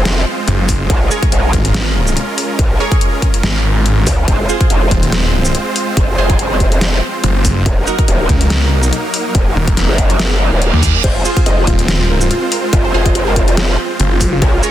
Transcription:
Already playing: wobble bass F1, supersaw synth G#3 C4 F4 C5
0.05 snare, closed hi-hat
0.48 detuned saw bass F#1, closed hi-hat
0.69 kick, open hi-hat, shaker
0.90 wobble bass A#1, supersaw synth C#4 A#4, kick, closed hi-hat
1.11 synth stab G#4 A#4 C#5, shaker
1.23 kick, closed hi-hat
1.32 wobble bass A#1, closed hi-hat
1.53 detuned saw bass G#1, kick, closed hi-hat
1.65 closed hi-hat
1.74 snare, closed hi-hat
2.07 shaker
2.17 closed hi-hat
2.38 open hi-hat
2.59 wobble bass A#1, kick, closed hi-hat
2.80 synth stab G#4 A#4 C#5
2.92 kick, closed hi-hat
3.01 closed hi-hat
3.22 kick, closed hi-hat
3.34 closed hi-hat
3.43 detuned saw bass G#1, snare, closed hi-hat
3.86 closed hi-hat
4.07 wobble bass C#2, kick, open hi-hat, shaker
4.28 wobble bass F1, supersaw synth G#3 C4 F4 C5, kick, closed hi-hat
4.49 synth stab F4 G#4 C5, shaker
4.61 kick, closed hi-hat
4.70 wobble bass F1, closed hi-hat
4.91 detuned saw bass D#1, kick, closed hi-hat
5.03 closed hi-hat
5.12 snare, closed hi-hat
5.45 shaker
5.55 closed hi-hat
5.76 open hi-hat
5.97 wobble bass F1, kick, closed hi-hat
6.18 wobble bass F1, synth stab F4 G#4 C5
6.30 kick, closed hi-hat
6.39 closed hi-hat
6.60 kick, closed hi-hat
6.72 closed hi-hat
6.81 snare, closed hi-hat
7.24 detuned saw bass F#1, closed hi-hat
7.45 kick, open hi-hat, shaker
7.66 wobble bass D#1, supersaw synth F#3 A#3 D#4 A#4, kick, closed hi-hat
7.87 synth stab D#4 F#4 A#4, shaker
7.99 kick, closed hi-hat
8.08 wobble bass D#1, closed hi-hat
8.29 detuned saw bass C#2, kick, closed hi-hat
8.41 closed hi-hat
8.50 snare, closed hi-hat
8.73 detuned saw bass C2
8.83 shaker
8.93 closed hi-hat
9.14 open hi-hat
9.35 wobble bass D#1, kick, closed hi-hat
9.56 detuned saw bass D#1
9.68 kick, closed hi-hat
9.77 snare, closed hi-hat
9.89 wobble bass F#1
9.98 kick, closed hi-hat
10.10 closed hi-hat
10.19 snare, closed hi-hat, reverse cymbal
10.52 wobble bass D#1
10.62 closed hi-hat
10.73 detuned saw bass D#2
10.83 kick, open hi-hat, shaker
11.04 wobble bass F1, supersaw synth G#3 C4 F4 C5, synth pluck C5, kick, closed hi-hat, crash
11.15 synth pluck F4
11.25 synth pluck F4, synth stab F4 G#4 C5, shaker
11.37 synth pluck F4, kick, closed hi-hat
11.46 wobble bass F1, synth pluck D#5, closed hi-hat
11.58 synth pluck F4
11.67 detuned saw bass D#1, synth pluck F4, kick, closed hi-hat
11.79 closed hi-hat
11.88 synth pluck F4, snare, closed hi-hat
12.00 synth pluck F4
12.10 synth pluck A#4
12.21 synth pluck F4, shaker
12.31 synth pluck F4, closed hi-hat
12.43 synth pluck F4
12.52 synth pluck A#4, open hi-hat
12.64 synth pluck F4
12.73 wobble bass F1, synth pluck F4, kick, closed hi-hat
12.85 synth pluck C5
12.94 wobble bass F1, synth stab F4 G#4 C5, synth pluck F4
13.06 synth pluck F4, kick, closed hi-hat
13.15 synth pluck F4, closed hi-hat
13.27 synth pluck A#4
13.36 synth pluck F4, kick, closed hi-hat
13.48 synth pluck F4, closed hi-hat
13.57 synth pluck G#4, snare, closed hi-hat
13.69 synth pluck F4
13.79 synth pluck F4
14.00 detuned saw bass F#1, synth pluck F4, closed hi-hat
14.11 synth pluck F4
14.21 kick, open hi-hat, shaker
14.33 synth pluck F4
14.42 wobble bass A#1, supersaw synth G#3 C#4 F4 A#4, synth pluck C#5, kick, closed hi-hat
14.54 synth pluck F4
14.63 synth pluck F4, synth stab G#4 A#4 C#5, shaker

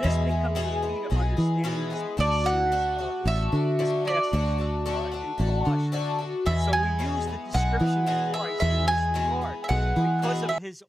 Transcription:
Already playing: mandolin E5
0.03 twelve-string acoustic guitar E2 B2 E3 G#3 B3 G#4, fingered electric bass E2
0.29 twelve-string acoustic guitar E3 G#3 B3 G#4
0.55 twelve-string acoustic guitar E2 B2 E3 G#3 B3 G#4
0.82 twelve-string acoustic guitar E3 G#3 B3 G#4
1.10 fingered electric bass B1, twelve-string acoustic guitar E3 G#3 B3 G#4
1.37 fingered electric bass E3, twelve-string acoustic guitar E3 G#3 B3 G#4
1.64 twelve-string acoustic guitar E2 B2 E3 G#3 B3 G#4
1.90 twelve-string acoustic guitar E3 G#3 B3 G#4
2.17 fingered electric bass D2, twelve-string acoustic guitar D3 A3 D4 F#4, mandolin D5
2.43 twelve-string acoustic guitar A3 D4 F#4, mandolin F#5
2.72 twelve-string acoustic guitar D3 A3 D4 F#4
2.98 twelve-string acoustic guitar A3 D4 F#4
3.25 fingered electric bass A1, twelve-string acoustic guitar D3 A3 D4 F#4, mandolin E5
3.52 fingered electric bass D3, twelve-string acoustic guitar A3 D4 F#4
3.79 twelve-string acoustic guitar D3 A3 D4 F#4
4.05 twelve-string acoustic guitar A3 D4 F#4, mandolin D5
4.33 fingered electric bass D2, twelve-string acoustic guitar D3 A3 D4 F#4
4.58 twelve-string acoustic guitar A3 D4 F#4
4.86 twelve-string acoustic guitar D3 A3 D4 F#4
5.12 twelve-string acoustic guitar A3 D4 F#4
5.38 fingered electric bass A1, twelve-string acoustic guitar D3 A3 D4 F#4
5.65 fingered electric bass D3, twelve-string acoustic guitar A3 D4 F#4
5.92 twelve-string acoustic guitar D3 A3 D4 F#4
6.18 twelve-string acoustic guitar A3 D4 F#4
6.46 twelve-string acoustic guitar E2 B2 E3 G#3 B3 G#4, fingered electric bass E2, mandolin E5
6.73 twelve-string acoustic guitar E3 G#3 B3 G#4, mandolin G#5
6.99 twelve-string acoustic guitar E2 B2 E3 G#3 B3 G#4
7.27 twelve-string acoustic guitar E3 G#3 B3 G#4
7.53 fingered electric bass B1, twelve-string acoustic guitar E3 G#3 B3 G#4, mandolin F#5
7.80 fingered electric bass E3, twelve-string acoustic guitar E3 G#3 B3 G#4
8.06 twelve-string acoustic guitar E2 B2 E3 G#3 B3 G#4
8.34 twelve-string acoustic guitar E3 G#3 B3 G#4, mandolin E5
8.60 twelve-string acoustic guitar E2 B2 E3 G#3 B3 G#4, fingered electric bass E2, mandolin E5
8.87 twelve-string acoustic guitar E3 G#3 B3 G#4, mandolin G#5
9.14 twelve-string acoustic guitar E2 B2 E3 G#3 B3 G#4
9.41 twelve-string acoustic guitar E3 G#3 B3 G#4
9.64 mandolin E5
9.68 fingered electric bass B1, twelve-string acoustic guitar E3 G#3 B3 G#4, mandolin F#5
9.96 fingered electric bass E3, twelve-string acoustic guitar E3 G#3 B3 G#4
10.22 twelve-string acoustic guitar E2 B2 E3 G#3 B3 G#4
10.48 twelve-string acoustic guitar E3 G#3 B3 G#4, mandolin E5

